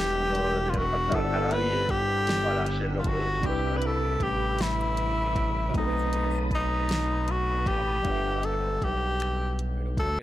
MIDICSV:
0, 0, Header, 1, 6, 480
1, 0, Start_track
1, 0, Tempo, 769231
1, 703, Time_signature, 6, 3, 24, 8
1, 6358, End_track
2, 0, Start_track
2, 0, Title_t, "Tonewheel organ"
2, 0, Program_c, 0, 16
2, 0, Note_on_c, 0, 69, 58
2, 0, Note_on_c, 0, 78, 58
2, 0, Note_on_c, 0, 83, 61
2, 0, Note_on_c, 0, 88, 64
2, 2117, Note_off_c, 0, 78, 0
2, 2119, Note_off_c, 0, 69, 0
2, 2119, Note_off_c, 0, 88, 0
2, 2120, Note_off_c, 0, 83, 0
2, 2142, Note_on_c, 0, 71, 73
2, 2145, Note_on_c, 0, 83, 58
2, 2147, Note_on_c, 0, 86, 78
2, 2148, Note_on_c, 0, 76, 64
2, 3570, Note_off_c, 0, 86, 0
2, 3571, Note_off_c, 0, 76, 0
2, 3588, Note_on_c, 0, 87, 80
2, 3591, Note_on_c, 0, 81, 62
2, 4997, Note_off_c, 0, 71, 0
2, 4999, Note_off_c, 0, 83, 0
2, 5011, Note_off_c, 0, 87, 0
2, 5012, Note_off_c, 0, 81, 0
2, 6358, End_track
3, 0, Start_track
3, 0, Title_t, "Tenor saxophone"
3, 0, Program_c, 1, 66
3, 0, Note_on_c, 1, 67, 110
3, 435, Note_on_c, 1, 65, 62
3, 444, Note_off_c, 1, 67, 0
3, 481, Note_on_c, 1, 66, 96
3, 490, Note_off_c, 1, 65, 0
3, 718, Note_on_c, 1, 69, 95
3, 727, Note_off_c, 1, 66, 0
3, 952, Note_on_c, 1, 71, 105
3, 961, Note_off_c, 1, 69, 0
3, 1187, Note_on_c, 1, 67, 121
3, 1196, Note_off_c, 1, 71, 0
3, 1736, Note_off_c, 1, 67, 0
3, 1863, Note_on_c, 1, 65, 61
3, 1919, Note_on_c, 1, 66, 97
3, 1928, Note_off_c, 1, 65, 0
3, 2159, Note_on_c, 1, 67, 85
3, 2169, Note_off_c, 1, 66, 0
3, 2351, Note_on_c, 1, 71, 68
3, 2361, Note_off_c, 1, 67, 0
3, 2408, Note_on_c, 1, 69, 90
3, 2417, Note_off_c, 1, 71, 0
3, 2639, Note_on_c, 1, 67, 93
3, 2648, Note_off_c, 1, 69, 0
3, 2882, Note_on_c, 1, 64, 91
3, 2892, Note_off_c, 1, 67, 0
3, 3592, Note_off_c, 1, 64, 0
3, 3606, Note_on_c, 1, 63, 78
3, 4049, Note_off_c, 1, 63, 0
3, 4086, Note_on_c, 1, 63, 93
3, 4559, Note_on_c, 1, 66, 95
3, 4569, Note_off_c, 1, 63, 0
3, 4794, Note_on_c, 1, 67, 101
3, 4803, Note_off_c, 1, 66, 0
3, 5271, Note_on_c, 1, 69, 82
3, 5280, Note_off_c, 1, 67, 0
3, 5514, Note_on_c, 1, 67, 99
3, 5524, Note_off_c, 1, 69, 0
3, 5988, Note_off_c, 1, 67, 0
3, 6237, Note_on_c, 1, 69, 108
3, 6358, Note_off_c, 1, 69, 0
3, 6358, End_track
4, 0, Start_track
4, 0, Title_t, "Tine electric piano"
4, 0, Program_c, 2, 4
4, 0, Control_c, 2, 64, 127
4, 0, Note_on_c, 2, 55, 62
4, 0, Note_on_c, 2, 62, 51
4, 0, Note_on_c, 2, 64, 56
4, 0, Note_on_c, 2, 69, 51
4, 0, Note_on_c, 2, 71, 70
4, 0, Note_on_c, 2, 78, 58
4, 666, Note_off_c, 2, 55, 0
4, 672, Note_off_c, 2, 62, 0
4, 674, Note_on_c, 2, 55, 68
4, 677, Note_off_c, 2, 64, 0
4, 684, Note_off_c, 2, 78, 0
4, 687, Note_on_c, 2, 62, 60
4, 690, Note_off_c, 2, 69, 0
4, 701, Note_on_c, 2, 64, 58
4, 714, Note_on_c, 2, 78, 55
4, 716, Note_off_c, 2, 71, 0
4, 724, Note_on_c, 2, 69, 57
4, 736, Note_on_c, 2, 72, 55
4, 760, Note_off_c, 2, 72, 0
4, 776, Note_on_c, 2, 74, 61
4, 2103, Note_off_c, 2, 55, 0
4, 2110, Note_off_c, 2, 62, 0
4, 2117, Note_off_c, 2, 64, 0
4, 2120, Note_on_c, 2, 48, 65
4, 2123, Note_off_c, 2, 78, 0
4, 2128, Note_off_c, 2, 69, 0
4, 2136, Note_on_c, 2, 55, 60
4, 2149, Note_on_c, 2, 62, 60
4, 2151, Control_c, 2, 64, 0
4, 2154, Note_off_c, 2, 74, 0
4, 2166, Note_on_c, 2, 64, 54
4, 2179, Note_on_c, 2, 71, 71
4, 2265, Control_c, 2, 64, 127
4, 3546, Note_off_c, 2, 48, 0
4, 3554, Note_off_c, 2, 55, 0
4, 3560, Note_on_c, 2, 47, 67
4, 3561, Note_off_c, 2, 62, 0
4, 3569, Note_off_c, 2, 64, 0
4, 3574, Note_on_c, 2, 57, 64
4, 3576, Note_off_c, 2, 71, 0
4, 3590, Control_c, 2, 64, 0
4, 3590, Note_on_c, 2, 60, 64
4, 3603, Note_on_c, 2, 63, 57
4, 3617, Note_on_c, 2, 69, 60
4, 3640, Note_off_c, 2, 69, 0
4, 3659, Note_on_c, 2, 71, 70
4, 3684, Control_c, 2, 64, 127
4, 4986, Note_off_c, 2, 47, 0
4, 4993, Note_off_c, 2, 57, 0
4, 5001, Note_off_c, 2, 60, 0
4, 5004, Note_on_c, 2, 55, 55
4, 5008, Note_off_c, 2, 63, 0
4, 5021, Note_on_c, 2, 62, 46
4, 5032, Control_c, 2, 64, 0
4, 5034, Note_on_c, 2, 78, 44
4, 5036, Note_off_c, 2, 71, 0
4, 5050, Note_on_c, 2, 71, 51
4, 5063, Note_on_c, 2, 76, 61
4, 5138, Control_c, 2, 64, 127
4, 6358, Note_off_c, 2, 55, 0
4, 6358, Note_off_c, 2, 62, 0
4, 6358, Note_off_c, 2, 71, 0
4, 6358, Note_off_c, 2, 76, 0
4, 6358, Note_off_c, 2, 78, 0
4, 6358, End_track
5, 0, Start_track
5, 0, Title_t, "Analog synth bass"
5, 0, Program_c, 3, 38
5, 0, Note_on_c, 3, 28, 88
5, 680, Note_off_c, 3, 28, 0
5, 707, Note_on_c, 3, 31, 90
5, 1880, Note_off_c, 3, 31, 0
5, 1907, Note_on_c, 3, 31, 97
5, 2149, Note_on_c, 3, 36, 107
5, 2158, Note_off_c, 3, 31, 0
5, 2601, Note_off_c, 3, 36, 0
5, 2629, Note_on_c, 3, 33, 80
5, 3561, Note_off_c, 3, 33, 0
5, 3591, Note_on_c, 3, 35, 102
5, 4789, Note_on_c, 3, 33, 87
5, 4798, Note_off_c, 3, 35, 0
5, 5002, Note_off_c, 3, 33, 0
5, 5030, Note_on_c, 3, 31, 99
5, 5481, Note_off_c, 3, 31, 0
5, 5509, Note_on_c, 3, 35, 72
5, 6230, Note_on_c, 3, 38, 82
5, 6239, Note_off_c, 3, 35, 0
5, 6358, Note_off_c, 3, 38, 0
5, 6358, End_track
6, 0, Start_track
6, 0, Title_t, "Drums"
6, 218, Note_on_c, 9, 42, 48
6, 280, Note_off_c, 9, 42, 0
6, 460, Note_on_c, 9, 36, 81
6, 461, Note_on_c, 9, 42, 56
6, 522, Note_off_c, 9, 36, 0
6, 523, Note_off_c, 9, 42, 0
6, 699, Note_on_c, 9, 42, 74
6, 701, Note_on_c, 9, 36, 108
6, 761, Note_off_c, 9, 42, 0
6, 763, Note_off_c, 9, 36, 0
6, 942, Note_on_c, 9, 42, 55
6, 1004, Note_off_c, 9, 42, 0
6, 1179, Note_on_c, 9, 36, 94
6, 1180, Note_on_c, 9, 42, 54
6, 1242, Note_off_c, 9, 36, 0
6, 1242, Note_off_c, 9, 42, 0
6, 1418, Note_on_c, 9, 42, 75
6, 1430, Note_on_c, 9, 38, 110
6, 1480, Note_off_c, 9, 42, 0
6, 1493, Note_off_c, 9, 38, 0
6, 1662, Note_on_c, 9, 42, 51
6, 1725, Note_off_c, 9, 42, 0
6, 1899, Note_on_c, 9, 42, 57
6, 1900, Note_on_c, 9, 36, 91
6, 1962, Note_off_c, 9, 36, 0
6, 1962, Note_off_c, 9, 42, 0
6, 2142, Note_on_c, 9, 36, 98
6, 2143, Note_on_c, 9, 42, 71
6, 2205, Note_off_c, 9, 36, 0
6, 2205, Note_off_c, 9, 42, 0
6, 2382, Note_on_c, 9, 42, 47
6, 2444, Note_off_c, 9, 42, 0
6, 2621, Note_on_c, 9, 36, 84
6, 2625, Note_on_c, 9, 42, 56
6, 2684, Note_off_c, 9, 36, 0
6, 2687, Note_off_c, 9, 42, 0
6, 2862, Note_on_c, 9, 42, 67
6, 2874, Note_on_c, 9, 38, 111
6, 2924, Note_off_c, 9, 42, 0
6, 2937, Note_off_c, 9, 38, 0
6, 3103, Note_on_c, 9, 42, 49
6, 3166, Note_off_c, 9, 42, 0
6, 3342, Note_on_c, 9, 36, 88
6, 3345, Note_on_c, 9, 42, 61
6, 3404, Note_off_c, 9, 36, 0
6, 3407, Note_off_c, 9, 42, 0
6, 3583, Note_on_c, 9, 36, 110
6, 3585, Note_on_c, 9, 42, 67
6, 3646, Note_off_c, 9, 36, 0
6, 3648, Note_off_c, 9, 42, 0
6, 3824, Note_on_c, 9, 42, 50
6, 3886, Note_off_c, 9, 42, 0
6, 4061, Note_on_c, 9, 36, 85
6, 4064, Note_on_c, 9, 42, 50
6, 4124, Note_off_c, 9, 36, 0
6, 4127, Note_off_c, 9, 42, 0
6, 4299, Note_on_c, 9, 42, 69
6, 4312, Note_on_c, 9, 38, 116
6, 4362, Note_off_c, 9, 42, 0
6, 4374, Note_off_c, 9, 38, 0
6, 4541, Note_on_c, 9, 42, 55
6, 4604, Note_off_c, 9, 42, 0
6, 4782, Note_on_c, 9, 36, 97
6, 4785, Note_on_c, 9, 42, 53
6, 4844, Note_off_c, 9, 36, 0
6, 4848, Note_off_c, 9, 42, 0
6, 5021, Note_on_c, 9, 42, 58
6, 5023, Note_on_c, 9, 36, 99
6, 5084, Note_off_c, 9, 42, 0
6, 5085, Note_off_c, 9, 36, 0
6, 5262, Note_on_c, 9, 42, 45
6, 5325, Note_off_c, 9, 42, 0
6, 5502, Note_on_c, 9, 36, 73
6, 5504, Note_on_c, 9, 42, 45
6, 5564, Note_off_c, 9, 36, 0
6, 5567, Note_off_c, 9, 42, 0
6, 5741, Note_on_c, 9, 42, 59
6, 5754, Note_on_c, 9, 26, 99
6, 5803, Note_off_c, 9, 42, 0
6, 5816, Note_off_c, 9, 26, 0
6, 5984, Note_on_c, 9, 42, 42
6, 6047, Note_off_c, 9, 42, 0
6, 6224, Note_on_c, 9, 36, 77
6, 6227, Note_on_c, 9, 42, 49
6, 6286, Note_off_c, 9, 36, 0
6, 6290, Note_off_c, 9, 42, 0
6, 6358, End_track
0, 0, End_of_file